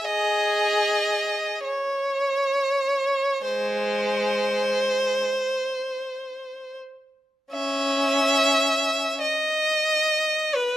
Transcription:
violin
0.04 G#4 D#5
1.64 C#5
3.45 G#3 C5
7.52 C#4 E5
9.21 D#5
10.55 B4

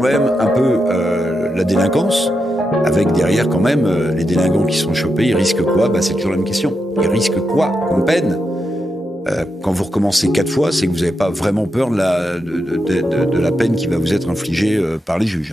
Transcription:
tine electric piano
Already playing: G#3 D#4 F#4 A#4 B4 D#5
0.13 A#3 G#4 C5 C#5 D#5
0.45 A#3 G#4 C5 C#5 D#5
1.75 A#3 G#4 C5 C#5 F5
2.08 G#4 C#5
2.26 C5 F5
2.59 D#5 G#5
2.71 D#3 A#3 F4 F#4 G#4 C#5
3.04 D#3 A#3 F4 F#4 G#4 A#4
4.35 D#3 A#3 F4 F#4 G#4 C#5
5.33 G3 F4 A4 A#4 C5
5.66 G3 F4 A4 A#4 C5
6.97 G3 F4 A4 A#4 C5
7.49 F5 A#5
7.63 E5 A5
7.81 C5 F5
7.94 F3 C4 D#4 G4 G#4
7.98 A#4
10.22 D#3 C#4 F4 F#4
10.26 G#4
12.52 C4 F4
12.71 D#4 G#4
12.85 F4 A#4
13.03 G#4 C#5
13.16 C3 C4 D4 D#4 F4
13.20 A#4

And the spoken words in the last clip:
même un peu la délinquance avec derrière quand même les délinquants qui sont chopés, ils risquent quoi? Bah, C'est toujours la même question. Ils risquent quoi comme peine euh, Quand vous recommencez quatre fois, c'est que vous n'avez pas vraiment peur de la, de, la, peine qui va vous être infligée euh, par les juges.